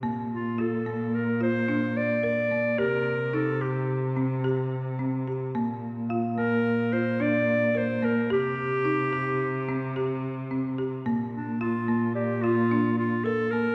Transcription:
<<
  \new Staff \with { instrumentName = "Celesta" } { \time 5/4 \key bes \major \tempo 4 = 109 r1 r4 | r1 r4 | r4 f''2~ f''8 r4. | r1 r4 |
r2 d''2~ d''8 r8 | }
  \new Staff \with { instrumentName = "Clarinet" } { \time 5/4 \key bes \major r8 f'8 a'4 bes'8 c''4 d''4. | bes'4 a'8 g'4 r2 r8 | r4. bes'4 c''8 d''4 c''8 bes'8 | g'1 r4 |
r8 d'8 f'4 g'8 f'4 f'8 a'8 bes'8 | }
  \new Staff \with { instrumentName = "Marimba" } { \time 5/4 \key bes \major bes4 f'8 bes4 f'8 d'4 bes'8 bes8 | g'4 ees'8 g'4 c'8 g'4 c'8 g'8 | bes4 f'8 bes4 f'8 d'4 bes'8 bes8 | g'4 ees'8 g'4 c'8 g'4 c'8 g'8 |
bes4 f'8 bes4 f'8 d'4 bes'8 bes8 | }
  \new Staff \with { instrumentName = "Cello" } { \clef bass \time 5/4 \key bes \major bes,1~ bes,4 | c1~ c4 | bes,1~ bes,4 | c1~ c4 |
bes,1~ bes,4 | }
>>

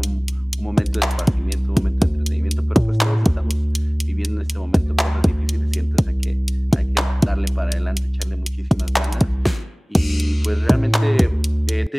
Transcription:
<<
  \new Staff \with { instrumentName = "808-style bass" } { \clef bass \time 4/4 \key d \phrygian \tempo 4 = 121 c,4. c,8. bes,,16 c,4 c,8 | d,4. a,4 d,4.~ | d,4. d,4 d,4. | c,4. c,4 c,4.~ |
c,4. c,8. bes,,16 c,8 r4 | d,4. a,4 d,4. | }
  \new DrumStaff \with { instrumentName = "Drums" } \drummode { \time 4/4 hh8 hh8 \tuplet 3/2 { hh16 r16 r16 <hh bd>16 hh16 hh16 <hc hh>16 hh16 hh16 <hh bd>16 r16 r16 } hh8 <hh bd>8 | <hh bd>8 hh8 hh8 <hh bd>8 <hc hh>8 <hh bd>8 hh8 hh8 | hh8 hh8 hh8 <hh bd>8 <hc hh>8 <hh bd>8 hh8 hh8 | <hh bd>8 hh8 hh8 <hh bd>8 <hc hh>8 <hh bd>8 hh8 hh8 |
hh8 hh8 \tuplet 3/2 { hh16 r16 r16 <hh bd>16 hh16 hh16 <hc hh>16 hh16 hh16 <hh bd>16 r16 r16 } <bd sn>4 | <cymc hh bd>8 hh8 hh8 <hh bd>8 <hc hh>8 <hh bd>8 hh8 hh8 | }
>>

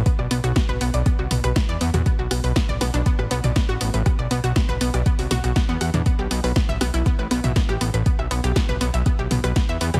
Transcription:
<<
  \new Staff \with { instrumentName = "Synth arpeggio sound" } { \time 4/4 \key b \minor \tempo 4 = 120 b16 d''16 b16 fis'16 b16 b'16 b16 d''16 b16 fis'16 b16 b'16 b16 d''16 b16 fis'16 | b16 fis'16 b16 b'16 b16 d''16 b16 d'16 b16 b'16 b16 d''16 b16 fis'16 b16 b'16 | b16 d''16 b16 fis'16 b16 b'16 b16 d''16 b16 fis'16 fis'16 fis'16 b16 b16 fis''16 d'16 | b16 g'16 b16 b'16 b16 e''16 b16 e'16 b16 b'16 b16 e''16 b16 g'16 b16 b'16 |
b16 e''16 b16 g'16 b16 b'16 b16 e''16 b16 g'16 b16 b'16 b16 e''16 b16 g'16 | }
  \new Staff \with { instrumentName = "Analog synth bass" } { \clef bass \time 4/4 \key b \minor r16 b,,16 b,,16 b,,16 r16 b,,16 b,,16 b,,16 r16 c,16 b,,16 b,,16 r16 e,16 e,16 e,16 | r16 b,,16 b,,16 b,,16 r16 b,,16 b,,16 b,,16 r16 a,,16 b,,16 b,,16 r16 a,,16 a,,16 a,,16 | r16 b,,16 b,,16 b,,16 r16 b,,16 b,,16 b,,16 r16 c,16 b,,16 b,,16 r16 e,16 e,16 e,16 | r16 b,,16 b,,16 b,,16 r16 b,,16 b,,16 b,,16 r16 a,,16 b,,16 b,,16 r16 a,,16 a,,16 a,,16 |
r16 b,,16 b,,16 b,,16 r16 b,,16 b,,16 b,,16 r16 b,,16 b,,16 b,,16 r16 e,16 e,16 e,16 | }
  \new DrumStaff \with { instrumentName = "Drums" } \drummode { \time 4/4 <hh bd>16 ss16 hho16 hh16 <hh bd ss sn>16 toml16 hho16 hh16 <hh bd ss>8 <hho toml>16 <hh ss>16 <hh bd sn>8 hho16 <hh ss toml>16 | <hh bd>8 <hho ss>16 hho16 <hh bd sn>16 toml16 <hho ss sn>16 hh16 <hh bd>16 ss16 hho16 <hh toml>16 <hh bd sn>16 ss16 hho16 hh16 | <hh bd ss>8 hho16 hh16 <hh bd ss sn>16 toml16 hho16 <hh ss>16 <hh bd>16 hho16 <hho sn toml>16 <hh ss>16 <hh bd sn>8 <hho ss>16 <hh toml>16 | <hh bd>8 hho16 <hho ss>16 <hh bd sn>16 toml16 <hho ss sn>16 hh16 <hh bd>8 <hho ss>16 <hh toml>16 <hh bd sn>16 ss16 hho16 hh16 |
<hh bd>16 ss16 hho16 hh16 <hh bd ss sn>16 toml16 hho16 hh16 <hh bd ss>8 <hho toml>16 <hh ss>16 <hh bd sn>8 hho16 <hh ss toml>16 | }
>>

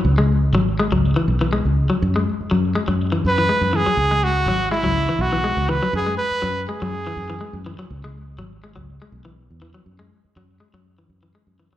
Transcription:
<<
  \new Staff \with { instrumentName = "Trumpet" } { \time 4/4 \key cis \minor \tempo 4 = 122 r1 | r2 r8 b'4 gis'8~ | gis'8 fis'4 e'4 fis'4 b'8 | gis'8 b'4 gis'2 r8 |
r1 | r1 | }
  \new Staff \with { instrumentName = "Clean electric guitar" } { \clef bass \time 4/4 \key cis \minor r16 gis8 r16 fis8 gis16 fis8 e8 e16 gis8 r16 fis16 | r16 gis8 r16 fis8 gis16 fis8 e8 e16 gis8 e16 fis16 | r16 gis8 r16 fis8 gis16 fis8 e8 e16 gis8 e16 fis16 | r16 gis8 r16 fis8 gis16 fis8 e8 e16 gis8 e16 fis16 |
r16 gis8 r16 fis8 gis16 fis8 gis8 e16 r8 e16 fis16 | r16 gis8 r16 fis8 gis16 fis8 e8 e16 gis8 e16 r16 | }
  \new Staff \with { instrumentName = "Fingered electric bass" } { \clef bass \time 4/4 \key cis \minor cis,4 gis,,8. cis,8 r16 b,,8. cis,8 r16 | fis,8 r8 fis,8 r16 fis,8. fis,8 r16 fis,8 r16 | cis,4 gis,,8. cis,8 r16 b,,8. cis,8 r16 | fis,8 r8 fis,8 r16 fis,8. fis,8 r16 fis,8 r16 |
cis,4 gis,,8. cis,8 r16 b,,8. e,8 r16 | fis,8 r8 fis,8 r16 fis,8. fis,8 r16 fis,8 r16 | }
>>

